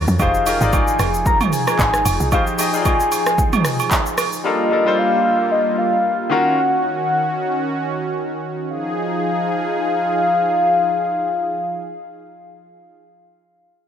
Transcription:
Already playing: D#3 F#3 C#4 F4 F#4 A#4 C#5
0.08 F2, shaker
0.19 F1 F3 D#4 G4 G#4 C5 F5, kick, high agogo, shaker
0.34 shaker
0.46 D#4 G4 G#4 A#4, open hi-hat, high agogo, shaker
0.60 G#1 D#4 F4 G#4 D5, shaker
0.73 G#5, kick, high agogo, shaker
0.88 shaker
0.99 F1, cross-stick, open hi-hat, high agogo, shaker
1.14 shaker
1.26 A#5, kick, shaker
1.41 mid tom, high agogo, shaker
1.53 G#5, open hi-hat, shaker
1.67 cross-stick, high agogo, shaker
1.79 G#1, kick, clap, low woodblock, shaker
1.94 cross-stick, shaker
2.05 F1, open hi-hat, high agogo, shaker
2.20 C2, shaker
2.32 D#4 G4 G#4 C5 F5, kick, high agogo, shaker
2.47 shaker
2.58 D#4 G4 G#4 D#5 G#5, open hi-hat, high agogo, shaker
2.73 D#4 F4 G#4 D5, shaker
2.82 D#5, kick, high agogo, shaker
3.00 shaker
3.12 open hi-hat, high agogo, shaker
3.27 cross-stick, shaker
3.38 kick, shaker
3.53 mid tom, high agogo, shaker
3.65 cross-stick, open hi-hat, shaker
3.79 high agogo, shaker
3.91 kick, clap, low woodblock, shaker
4.06 shaker
4.18 cross-stick, open hi-hat, high agogo, shaker
4.33 shaker
4.44 G3 A#3 D4 F4 A4 A#4 D#5
4.70 G3 D4 F4 A4 A#4
4.85 G3 D4 F4 A4 C5
4.98 F5
5.51 D#5
5.78 F5
6.30 D#3 C#4 F4 F#4 A#4 F#5
8.69 F3 D#4 G#4 F5

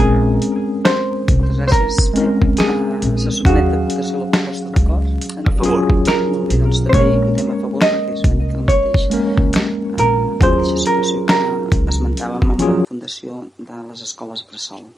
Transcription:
Already playing: A#1 G#3 C4 G#4
0.00 C#4 A#4
0.42 closed hi-hat
0.85 C5, snare, closed hi-hat
1.28 C2, kick, closed hi-hat
1.67 C5
1.72 A#4, kick, closed hi-hat
1.98 kick
2.14 G#3 C4 C#4 A#4, closed hi-hat
2.42 C#2, kick
2.57 G#4, snare, closed hi-hat
3.02 A#1, closed hi-hat
3.45 D#2 F#3 C#4 F#4 G#4 F5, kick, closed hi-hat
3.90 closed hi-hat
4.33 snare, closed hi-hat
4.76 C#2, kick, closed hi-hat
5.21 closed hi-hat
5.46 kick
5.62 F#3 C#4 F4 G#4, closed hi-hat
5.90 D#2, kick
6.05 A#4, snare, closed hi-hat
6.50 B1, closed hi-hat
6.89 A#1 G#3 C5, kick
6.94 A#3 C#4 A#4 C#5, closed hi-hat
7.38 closed hi-hat
7.81 D#5, finger snap, snare, closed hi-hat
8.24 C2, kick, closed hi-hat
8.68 C#5, kick, closed hi-hat
8.94 kick
9.10 G#3 A#3 C#4 A#4, closed hi-hat
9.37 C#2, kick
9.53 finger snap, snare, closed hi-hat
9.98 A#1 A#4, closed hi-hat
10.40 D#2 F#3 C#4 F4 G#4 C5, kick, closed hi-hat
10.85 A#4, closed hi-hat
11.28 A#4, finger snap, snare, closed hi-hat
11.72 C#2, kick, closed hi-hat
12.17 closed hi-hat
12.42 kick
12.58 F3 C#4 F4 G#4, closed hi-hat
12.65 F#3

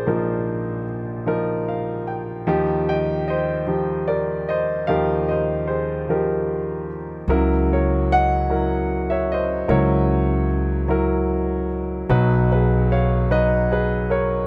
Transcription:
Already playing: F3 D#4 G4 G#4 A#4 C5 D5 D#5
0.07 A#1 A#2 F3 D#4 F4 A#4
1.26 F3 D#4 A#4
1.68 F5
2.07 G5
2.47 D#2 F3 D#4 G4
2.89 D#5 G5
3.28 C5 D#5
3.67 F3 D#4 G4
4.08 A#4 D5
4.49 C5 D#5
4.87 D#2 F3 D#4 G4 A#4 F5
5.28 C5 D#5
5.68 G#4 C5
6.09 F3 D#4 G4 A#4
7.28 C#2 C#3 F#3 E4 A#4
7.73 A#4 C#5
8.12 D#5 F#5
8.50 F#3 E4 A#4
9.10 C#5 E5
9.32 C5 D#5
9.68 C#2 C#3 F#3 E4 A#4 C#5
10.88 F#3 E4 A#4
12.09 B1 B2 F#3 D#4 B4
12.52 G#4 B4
12.92 C#5 F5
13.31 F#3 D#4 B4 D#5
13.72 G#4 B4
14.10 A#4 C#5

